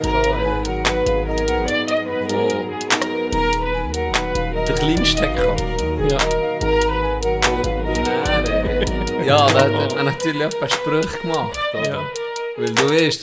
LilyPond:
<<
  \new Staff \with { instrumentName = "Flute" } { \time 4/4 \key aes \dorian \tempo 4 = 146 bes''4 aes''8 ges''4 f''8 ees''8 ges''8 | r8 ees''4. r2 | bes''4 aes''8 ges''4 f''8 ees''8 ges''8 | r8 f''4. r4 ees''8 f''8 |
bes''4 aes''8 ges''4 f''8 ees''8 ges''8 | r8 ees''4. r2 | r1 | r1 | }
  \new Staff \with { instrumentName = "Violin section" } { \time 4/4 \key aes \dorian bes'8. ces''8. bes'8 ces''4 bes'4 | d''8 ees''8 ces''8 bes'4 aes'8 bes'4 | bes'8. ces''8. bes'8 ces''4 bes'4 | d''8 ees''8 ces''8 bes'4 aes'8 bes'4 |
bes'8. ces''8. bes'8 ces''4 bes'4 | d''8 ees''8 ces''8 bes'4 aes'8 bes'4 | bes'8. ces''8. bes'8 ces''4 bes'4 | d''8 ees''8 ces''8 bes'4 aes'8 bes'4 | }
  \new Staff \with { instrumentName = "Ambient pad" } { \time 4/4 \key aes \dorian <ges ces' aes'>1~ | <ges ces' aes'>1 | <bes, ees ges'>1~ | <bes, ees ges'>1 |
<ges ces' aes'>1~ | <ges ces' aes'>1 | r1 | r1 | }
  \new Staff \with { instrumentName = "Grand piano" } { \clef bass \time 4/4 \key aes \dorian aes,4 aes,8 ges8 aes,8 aes,8 ees'8 ces'8 | aes,4 aes,8 ges8 aes,8 aes,8 ees'8 ces'8 | ees4 ees8 ges8 ees8 ees8 ees''8 ees'8 | ees4 ees8 ges8 ees8 ees8 ees''8 ees'8 |
aes,4 aes,8 ges8 aes,8 aes,8 ees'8 ces'8 | aes,4 aes,8 ges8 aes,8 aes,8 ees'8 ces'8 | r1 | r1 | }
  \new Staff \with { instrumentName = "808-style bass" } { \clef bass \time 4/4 \key aes \dorian aes,,2~ aes,,8 aes,,4 ces,16 aes,,16 | r1 | ees,,4~ ees,,16 ees,8~ ees,32 ees,,8~ ees,,32 ees,,4. | ees,,8. bes,,16 ees,,8 ees,,8 ees,8 ees,,4 r8 |
aes,,2~ aes,,8 aes,,8. ces,16 r8 | aes,,8 ges,,16 aes,,16 aes,,8 aes,,8 r8 aes,4. | r1 | r1 | }
  \new DrumStaff \with { instrumentName = "Drums" } \drummode { \time 4/4 hh8 hh8 r8 hh8 hc8 hh8 r16 hh16 hh8 | hh8 hh8 r8 hh8 hh8. hh16 hc16 <hh ss>8. | hh8 hh8 r8 hh8 hc8 hh8 r16 hh16 hh8 | hh8 hh8 r8 hh8 hh8. hh16 hc16 hh8. |
hh8 hh8 r8 hh8 hc8 hh8 r16 hh16 hh8 | hh8 hh8 r8 hh8 hh8. hh16 hc16 <hh ss>8. | hh8. hh16 r8 hh8 <hc hh>8. hh16 r8 hh8 | hh8. hh16 r8 hh8 hh8. hh16 hc16 hh16 hh8 | }
>>